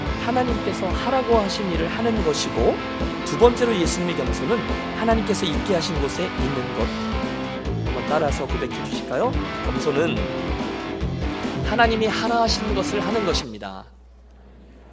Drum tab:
CC |x---x---x---x---|x---x---x---x---|x---x---x---x---|x---x---x---x---|
RD |----------------|----------------|----------------|----------------|
SD |----o-------o---|----o-------o---|----o-------o---|----o-------o---|
BD |o---o---o---o---|o---o---o---o---|o---o---o---o---|o---o---o---o---|

CC |x---------------|----------------|----------------|----------------|
RD |--x-x-x-x-x-x-x-|x-x-x-x-x-x-x-x-|x-x-x-x-x-x-x-x-|x-x-x-x-x-x-x-x-|
SD |----o-------o---|----o-------o---|----o-------o---|----o-------o---|
BD |o--o----o-o---o-|o-------o--o----|o--o----o-o---o-|o-----o-o-----o-|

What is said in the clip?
하나님께서 하라고 하신 일을 하는 것이고 두 번째로 예수님의 겸손은 하나님께서 있게 하신 곳에 있는 것입니다. 한번 따라서 고백해 주실까요? 겸손은 하나님이 하라 하신 것을 하는 것입니다.